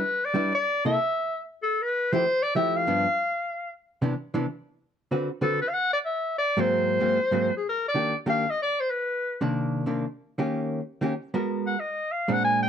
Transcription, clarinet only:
Already playing: B4
0.25 D5
0.55 D5
0.86 E5
1.63 A4
1.82 B4
2.13 C5
2.43 D5
2.56 E5
2.76 F5
5.43 A4
5.61 B4
5.69 F5
5.74 F#5
5.93 D5
6.05 E5
6.38 D5
6.60 C5
7.57 G#4
7.69 A#4
7.88 D5
8.29 F5
8.50 D#5
8.62 D5
8.80 C5
8.90 B4
11.67 F#5
11.80 D#5
12.12 F5
12.33 F#5
12.45 G#5
12.62 G5

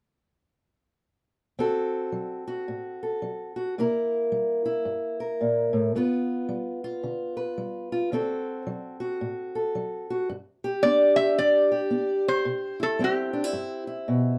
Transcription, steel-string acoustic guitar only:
1.59 D3 C4 F#4 A4
2.12 F#3
2.48 F#4
2.68 A2
3.03 A4
3.22 F#3
3.56 F#4
3.78 C3 A#3 E4 A#4
4.32 G3
4.65 E4
4.85 G2
5.20 A#4
5.41 A#2
5.73 A2
5.95 G2 B3 F4 B4
6.49 G3
6.84 F4
7.03 D3
7.37 B4
7.58 G3
7.92 F4
8.12 D3 C4 F#4 A4
8.67 F#3
9.00 F#4
9.21 A2
9.55 A4
9.75 F#3
10.10 F#4
10.29 G2
10.64 G4
10.84 B3 D4
11.19 G4
11.38 G2
11.72 G4
11.91 B3
12.45 C3
12.80 E4
12.99 G3 C4
13.33 D4
13.44 E4
13.53 G2
13.87 E4
14.08 B2

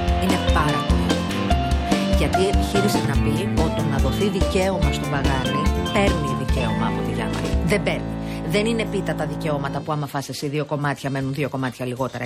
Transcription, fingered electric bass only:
Already playing: F2
0.29 F2
0.59 D3
0.89 F2
1.29 G2
1.52 C3
1.91 G3
2.23 F2
2.53 G2
2.75 B2
2.95 A2
3.16 A2
3.46 A2
3.77 A2
4.08 A2
4.41 E2
4.72 G2
4.82 D2
5.13 A1
5.45 G2
5.77 F2
5.97 C2
6.28 D2
6.48 A1

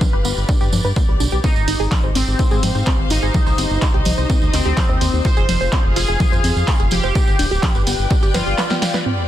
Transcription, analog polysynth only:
1.44 D#4
2.15 C4
3.11 D#4
4.53 C4
5.25 C5
5.96 G#4
6.92 G4
8.34 F4

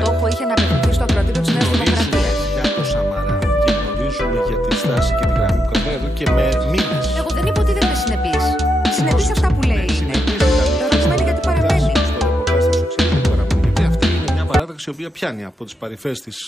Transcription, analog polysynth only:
Already playing: E4 G4 B4
2.13 D4 G4 B4
4.19 E4 G4 B4
6.26 D#4 F#4 B4
8.33 D4 F#4 A4
10.40 D4 F#4 A4
12.47 E4 G4 B4
14.54 D4 F#4 A4

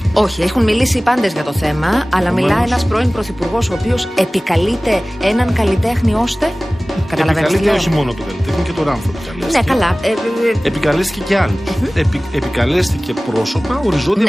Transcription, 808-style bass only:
0.05 C2
0.80 C2
1.55 C2
2.49 G1
2.68 D#2
2.86 C2
2.96 F2
3.05 G#1
3.80 G#1
4.55 G#1
5.49 D#2
5.67 B1
5.77 B1
5.86 G#1
6.05 G1
6.80 G1
7.55 G1
8.49 D2
8.67 A#1
8.86 G1
8.96 C2
9.05 F1
9.80 F1
10.55 F1
11.48 C2
11.67 G#1
11.77 G#1
11.86 F1
12.05 C2
12.80 C2
13.55 C2

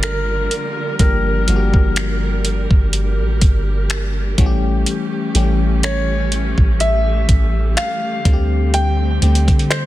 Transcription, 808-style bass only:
Already playing: G1
1.00 G1
1.48 G1
1.74 G1
2.71 G1
3.19 A1
3.42 G1
4.38 A1
5.35 A1
6.58 A1
7.29 A1
8.25 D2
9.22 D2
9.48 D3

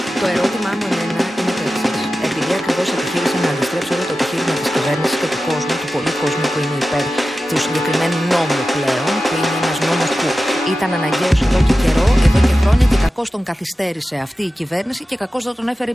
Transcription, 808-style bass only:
0.06 F#1
0.35 C#2
0.81 F#1
1.56 A1
1.76 F#1
1.94 F#2
2.31 A1
3.06 A1
3.35 E1
3.82 A1
4.56 C#2
4.75 A1
4.94 E1
5.32 D1
6.06 D1
6.35 A1
6.82 D1
7.56 F#1
7.75 D1
7.94 D2
8.31 E1
9.06 E1
9.35 B1
9.82 E1
11.32 F#1
12.06 F#1
12.35 C#2
12.81 F#1

